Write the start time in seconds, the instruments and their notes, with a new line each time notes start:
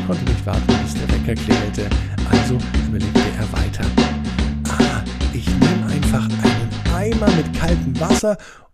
Already playing: fingered electric bass F#2
0.12 snare, closed hi-hat
0.26 fingered electric bass G1, kick, snare, closed hi-hat
0.53 fingered electric bass B1, kick, snare, closed hi-hat
0.68 fingered electric bass D2, snare, closed hi-hat
0.95 fingered electric bass B1, snare, closed hi-hat
1.09 fingered electric bass D2, kick, snare, closed hi-hat
1.36 snare, closed hi-hat
1.50 fingered electric bass B1, snare, closed hi-hat
1.77 snare, closed hi-hat
1.91 fingered electric bass G1, kick, snare, closed hi-hat
2.18 fingered electric bass B1, kick, snare, closed hi-hat
2.32 fingered electric bass D2, snare, closed hi-hat
2.59 fingered electric bass B1, snare, closed hi-hat
2.74 fingered electric bass D2, kick, snare, closed hi-hat
3.00 snare, closed hi-hat
3.15 fingered electric bass B1, snare, closed hi-hat
3.41 snare, closed hi-hat
3.56 fingered electric bass G1, kick, snare, closed hi-hat
3.82 fingered electric bass B1, kick, snare, closed hi-hat
3.97 fingered electric bass D2, snare, closed hi-hat
4.24 fingered electric bass B1, snare, closed hi-hat
4.38 fingered electric bass D2, kick, snare, closed hi-hat
4.65 snare, closed hi-hat
4.79 fingered electric bass B1, snare, closed hi-hat
5.06 snare, closed hi-hat
5.20 fingered electric bass D2, kick, snare, closed hi-hat
5.47 fingered electric bass F#2, kick, snare, closed hi-hat
5.61 fingered electric bass A2, snare, closed hi-hat
5.88 fingered electric bass F#2, snare, closed hi-hat
6.02 fingered electric bass A2, kick, snare, closed hi-hat
6.29 snare, closed hi-hat
6.44 fingered electric bass G#1, snare, closed hi-hat
6.71 snare, closed hi-hat
6.85 fingered electric bass A1, kick, snare, closed hi-hat
7.12 fingered electric bass C#2, kick, snare, closed hi-hat
7.27 fingered electric bass E2, snare, closed hi-hat
7.53 fingered electric bass C#2, snare, closed hi-hat
7.68 fingered electric bass E2, kick, snare, closed hi-hat
7.95 snare, closed hi-hat
8.09 fingered electric bass C#2, snare, closed hi-hat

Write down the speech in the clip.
konnte nicht warten, bis der Wecker klingelte, also überlegte er weiter. Ah, ich nehme einfach einen Eimer mit kaltem Wasser